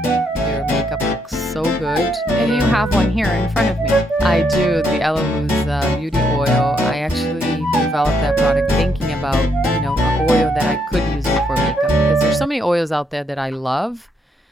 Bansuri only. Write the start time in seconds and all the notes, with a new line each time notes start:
0.06 F#5
0.26 E5
0.38 E5
0.60 F#5
0.71 E5
1.84 A5
1.97 F5
2.15 E5
2.28 D5
2.48 B4
3.77 E5
3.90 C#5
4.09 D5
6.14 A5
6.46 F#5
7.61 B5
7.74 G#5
7.79 G5
7.94 F#5
8.07 E5
8.26 C#5
9.53 F5
9.65 A5
9.85 B5
9.98 A5
10.18 G5
10.30 F#5
10.63 A5
11.36 G#5
11.43 A5
11.76 D5